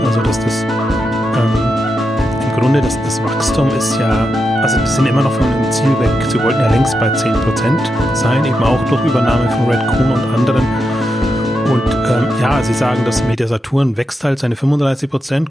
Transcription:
0.00 13.35 A2 medium
0.00 13.35 A3 medium
0.00 snare medium
0.05 0.15 C#5 medium
0.15 0.26 B4 medium
0.15 0.18 E5 medium
0.25 0.69 A4 medium
0.25 concert bass drum soft
0.25 snare medium
0.47 snare medium
0.58 snare soft
0.68 0.79 B4 medium
0.68 snare medium
0.79 0.88 C#5 medium
0.79 0.83 E5 medium
0.79 snare soft
0.88 0.99 B4 medium
0.88 concert bass drum medium
0.88 snare medium
0.99 1.05 A4 medium
1.05 1.23 B4 medium
1.11 snare medium
1.22 1.33 C#5 medium
1.22 snare soft
1.33 1.55 D5 medium
1.33 snare medium
1.54 1.84 E5 medium
1.54 concert bass drum medium
1.54 snare medium
1.76 snare medium
1.84 1.98 E5 medium
1.84 1.87 F#5 medium
1.84 snare soft
1.97 2.19 C#5 medium
1.97 snare medium
2.08 snare soft
2.19 3.24 A4 medium
2.19 concert bass drum medium
2.19 snare loud
2.30 snare soft
2.40 snare medium
2.62 snare medium
2.83 concert bass drum medium
2.83 snare loud
3.05 snare medium
3.16 snare soft
3.24 3.41 B4 medium
3.24 3.27 C#5 medium
3.24 snare medium
3.37 snare soft
3.41 3.49 D5 medium
3.47 3.81 C#5 medium
3.47 concert bass drum medium
3.47 snare loud
3.69 snare medium
3.81 3.91 D5 medium
3.90 4.09 E5 loud
3.90 snare medium
4.09 4.34 E5 loud
4.09 4.13 F#5 loud
4.09 concert bass drum medium
4.09 snare loud
4.33 4.56 G5 loud
4.33 snare medium
4.44 snare soft
4.56 4.78 F#5 loud
4.66 snare soft
4.77 4.99 E5 loud
4.77 concert bass drum medium
4.77 snare loud
4.87 snare soft
4.98 5.20 D5 loud
4.98 snare medium
5.20 5.38 C#5 loud
5.20 snare medium
5.38 5.42 E5 medium
5.38 concert bass drum medium
5.38 snare loud
5.42 5.86 A4 medium
5.62 snare medium
5.73 snare soft
5.84 6.06 C#5 loud
5.84 snare medium
5.95 snare soft
6.06 6.39 E5 medium
6.06 concert bass drum medium
6.06 snare loud
6.27 snare medium
6.38 6.49 F#5 medium
6.38 snare soft
6.49 6.67 E5 loud
6.49 snare medium
6.67 6.88 G5 loud
6.67 6.70 A5 loud
6.67 concert bass drum medium
6.67 snare loud
6.88 7.14 F#5 medium
6.88 6.92 A5 medium
7.03 snare soft
7.13 7.35 E5 loud
7.13 snare medium
7.24 snare soft
7.35 7.56 C#5 loud
7.35 concert bass drum medium
7.35 snare loud
7.46 snare soft
7.56 7.78 B4 medium
7.56 snare medium
7.78 7.95 A4 medium
7.78 snare medium
7.95 8.00 C#5 medium
7.95 concert bass drum medium
7.95 snare loud
8.00 8.38 B4 medium
8.21 snare medium
8.32 snare soft
8.38 8.53 B4 medium
8.38 8.42 C#5 medium
8.43 snare medium
8.53 8.64 D5 medium
8.53 8.57 E5 medium
8.53 snare soft
8.64 8.96 C#5 medium
8.64 concert bass drum medium
8.64 snare loud
8.85 snare medium
8.96 9.08 D5 medium
8.96 snare soft
9.07 9.24 E5 medium
9.07 snare medium
9.24 9.29 F#5 medium
9.29 9.47 E5 medium
9.29 concert bass drum medium
9.29 snare loud
9.47 9.72 G5 medium
9.47 9.50 A5 medium
9.47 snare medium
9.61 snare soft
9.71 9.77 F#5 loud
9.71 snare medium
9.77 9.83 G5 medium
9.82 9.93 F#5 medium
9.82 snare soft
9.93 10.15 E5 medium
9.93 concert bass drum medium
9.93 snare loud
10.04 snare soft
10.15 10.37 D5 medium
10.15 snare medium
10.36 10.59 C#5 medium
10.36 snare medium
10.58 10.74 A4 medium
10.58 concert bass drum medium
10.58 snare loud
10.74 10.79 B4 medium
10.79 10.90 A4 medium
10.79 snare medium
10.90 10.94 E5 medium
10.90 snare soft
10.94 11.01 C#5 medium
11.01 11.55 B4 medium
11.01 snare medium
11.12 snare soft
11.22 concert bass drum medium
11.22 snare loud
11.44 snare medium
11.54 11.66 C#5 medium
11.54 snare soft
11.65 11.87 D5 medium
11.65 snare medium
11.86 12.15 E5 medium
11.86 concert bass drum medium
11.86 snare medium
12.08 snare medium
12.15 12.19 F#5 medium
12.19 12.30 E5 medium
12.19 snare soft
12.29 12.44 C#5 medium
12.29 snare medium
12.44 12.51 B4 medium
12.51 13.35 A4 medium
12.51 concert bass drum medium
12.51 snare medium
12.62 snare soft
12.73 snare medium
12.83 snare soft
12.94 snare medium
13.16 concert bass drum medium
13.16 snare medium

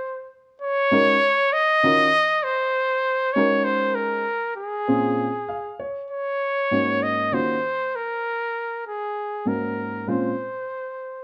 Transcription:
0.00 0.32 C5 medium
0.62 1.54 C#5 loud
0.91 1.14 G#3 medium
0.91 1.14 C#4 medium
0.91 1.14 D#4 medium
0.91 1.14 F#4 medium
0.91 1.14 A#4 medium
1.53 2.45 D#5 loud
1.83 2.05 D#3 medium
1.83 2.05 C#4 medium
1.83 2.06 F4 soft
1.83 2.06 F#4 medium
1.83 2.06 A#4 medium
2.44 3.35 C5 medium
3.33 4.22 G#3 medium
3.33 4.21 C#4 medium
3.33 4.22 D#4 medium
3.33 4.22 F#4 medium
3.33 4.22 A#4 medium
3.33 3.66 C#5 loud
3.65 3.97 C5 medium
3.95 4.56 A#4 medium
4.57 5.75 G#4 medium
4.88 5.25 A#2 medium
4.88 5.25 C4 medium
4.88 5.25 C#4 medium
4.88 5.25 F4 medium
4.88 5.25 G#4 medium
5.48 5.77 F5 medium
5.79 6.08 C#5 medium
6.11 7.04 C#5 medium
6.71 7.33 G#2 medium
6.71 7.31 A#3 medium
6.71 7.31 C#4 medium
6.71 7.33 D#4 medium
6.71 7.32 F#4 medium
7.03 7.35 D#5 loud
7.32 7.54 D#3 medium
7.32 7.54 A#3 medium
7.32 7.54 C#4 soft
7.32 7.54 F4 soft
7.32 7.54 F#4 medium
7.32 7.97 C5 medium
7.96 8.86 A#4 medium
8.87 9.49 G#4 medium
9.45 10.07 G#2 medium
9.45 10.07 A#3 soft
9.45 10.06 C#4 soft
9.45 10.07 D#4 soft
9.45 10.08 F#4 medium
9.45 10.11 A#4 medium
10.07 10.29 A#2 medium
10.07 10.29 G#3 medium
10.07 10.29 C4 soft
10.07 10.29 C#4 medium
10.07 10.29 F4 medium
10.07 11.24 C5 medium

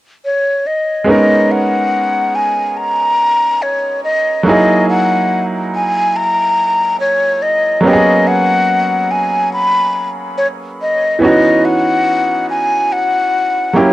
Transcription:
0.25 0.68 C#5 medium
0.67 1.08 D#5 medium
1.04 4.40 G#3 medium
1.04 4.41 B3 medium
1.04 4.41 C#4 medium
1.09 4.42 D#4 medium
1.09 4.43 A#4 medium
1.09 1.53 D#5 medium
1.51 2.37 F#5 loud
2.35 2.79 G#5 medium
2.77 3.64 A#5 loud
3.62 4.03 C#5 medium
4.04 4.43 D#5 medium
4.43 7.78 F#3 medium
4.43 7.79 A#3 medium
4.43 7.80 D#4 medium
4.43 4.86 D#5 medium
4.48 7.80 E4 medium
4.48 7.81 G#4 medium
4.90 5.45 F#5 medium
5.74 6.18 G#5 medium
6.16 7.00 A#5 loud
7.00 7.44 C#5 loud
7.42 7.84 D#5 medium
7.81 11.16 F#3 medium
7.81 11.17 A#3 medium
7.81 11.18 B3 medium
7.85 11.18 C#4 medium
7.85 7.93 G4 medium
7.85 8.29 D#5 loud
7.93 11.22 G#4 medium
8.27 9.12 F#5 loud
9.11 9.52 G#5 medium
9.53 10.09 B5 loud
10.38 10.47 C#5 medium
10.81 11.20 D#5 medium
11.19 13.70 E3 medium
11.19 13.71 B3 medium
11.19 13.71 C#4 medium
11.23 13.72 D#4 medium
11.23 13.73 F#4 medium
11.23 11.67 D#5 loud
11.65 12.49 F#5 loud
12.50 12.94 G#5 medium
12.92 13.79 F#5 loud
13.73 13.92 F#3 medium
13.73 13.92 A#3 medium
13.73 13.92 C#4 medium
13.73 13.92 E4 medium
13.73 13.92 G4 medium
13.78 13.92 C#5 medium

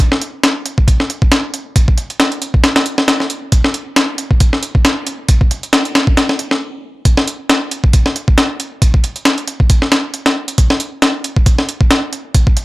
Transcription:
0.12 snare medium
0.22 closed hi-hat medium
0.43 snare loud
0.43 closed hi-hat medium
0.66 closed hi-hat medium
0.78 kick medium
0.88 kick loud
0.88 closed hi-hat medium
1.00 snare soft
1.10 closed hi-hat medium
1.22 kick medium
1.32 snare loud
1.32 closed hi-hat medium
1.54 closed hi-hat medium
1.76 kick loud
1.76 closed hi-hat medium
1.88 kick medium
1.98 closed hi-hat medium
2.10 closed hi-hat soft
2.20 snare loud
2.20 closed hi-hat medium
2.32 closed hi-hat soft
2.42 closed hi-hat medium
2.54 kick loud
2.64 snare loud
2.64 closed hi-hat medium
2.76 snare loud
2.76 closed hi-hat medium
2.86 closed hi-hat medium
2.98 snare medium
3.08 snare loud
3.08 closed hi-hat medium
3.20 snare soft
3.30 closed hi-hat medium
3.52 kick loud
3.52 closed hi-hat medium
3.64 snare medium
3.74 closed hi-hat medium
3.96 snare loud
3.96 closed hi-hat medium
4.18 closed hi-hat medium
4.31 kick loud
4.40 kick loud
4.40 closed hi-hat medium
4.53 snare soft
4.63 closed hi-hat medium
4.75 kick loud
4.85 snare loud
4.85 closed hi-hat medium
5.07 closed hi-hat medium
5.29 kick loud
5.29 closed hi-hat medium
5.41 kick medium
5.51 closed hi-hat medium
5.63 closed hi-hat soft
5.73 snare loud
5.73 closed hi-hat medium
5.85 closed hi-hat soft
5.95 snare loud
5.95 closed hi-hat medium
6.07 kick medium
6.17 snare loud
6.17 closed hi-hat medium
6.29 snare soft
6.39 closed hi-hat medium
6.51 snare medium
7.05 kick loud
7.05 closed hi-hat medium
7.17 snare medium
7.28 closed hi-hat medium
7.50 snare loud
7.50 closed hi-hat medium
7.71 closed hi-hat medium
7.84 kick loud
7.93 kick loud
7.93 closed hi-hat medium
8.06 snare soft
8.16 closed hi-hat medium
8.28 kick loud
8.38 snare loud
8.38 closed hi-hat medium
8.60 closed hi-hat medium
8.82 kick loud
8.82 closed hi-hat medium
8.94 kick medium
9.04 closed hi-hat medium
9.16 closed hi-hat soft
9.25 snare loud
9.25 closed hi-hat medium
9.38 closed hi-hat soft
9.48 closed hi-hat medium
9.60 kick loud
9.70 kick loud
9.70 closed hi-hat medium
9.82 snare soft
9.92 snare loud
9.92 closed hi-hat medium
10.14 closed hi-hat medium
10.26 snare loud
10.26 closed hi-hat medium
10.48 closed hi-hat medium
10.58 kick loud
10.58 closed hi-hat loud
10.70 snare medium
10.80 closed hi-hat medium
11.02 snare loud
11.02 closed hi-hat medium
11.24 closed hi-hat medium
11.36 kick loud
11.46 kick loud
11.46 closed hi-hat medium
11.59 snare soft
11.69 closed hi-hat medium
11.81 kick loud
11.91 snare loud
11.91 closed hi-hat medium
12.13 closed hi-hat medium
12.35 kick loud
12.35 closed hi-hat medium
12.47 kick loud
12.57 closed hi-hat medium

